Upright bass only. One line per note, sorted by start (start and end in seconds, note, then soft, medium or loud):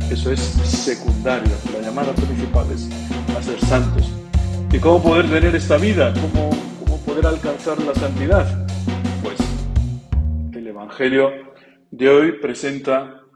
0.00 0.52 D#2 medium
0.55 0.70 D#2 medium
2.17 2.49 D#2 medium
2.54 3.41 D#2 medium
3.62 4.00 A#1 medium
3.98 4.15 G#2 medium
4.34 5.03 F#2 medium
5.07 5.38 F#2 medium
5.42 6.30 F#2 medium
6.34 6.49 F#2 medium
7.95 8.27 F#2 medium
8.32 9.19 F#2 medium
9.39 9.78 F#1 medium
9.76 9.93 B2 medium
10.13 10.46 D#2 medium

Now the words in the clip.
Eso es secundario. La llamada principal es a ser santos. ¿Y cómo poder tener esta vida? ¿Cómo, cómo poder alcanzar la santidad? Pues el Evangelio de hoy presenta